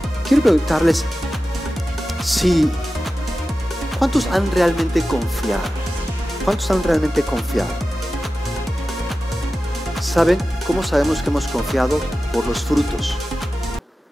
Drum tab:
HH |xxoxxxoxxxoxxxox|xxoxxxoxxxoxxxox|xxoxxxoxxxoxxxox|xxoxxxoxxxoxxxox|
CP |----x-------x---|----x-------x---|----x-------x---|----x-------x---|
SD |--r------------r|--r-------------|--r------------r|--r--r----------|
BD |o---o---o---o---|o---o-o-o---o---|o---o---o---o---|o---o-o-o---o---|

HH |xxoxxxoxxxoxxxox|xxoxxxoxxxoxxxox|xxoxxxoxxxoxxxox|xxoxxxoxxxoxxxox|
CP |----x-------x---|----x-------x---|----x-------x---|----x----x--x---|
SD |--r------------r|--r-------------|--r------------r|--r-------------|
BD |o---o---o---o---|o---o-o-o---o---|o---o---o---o---|o---o-o-o---o---|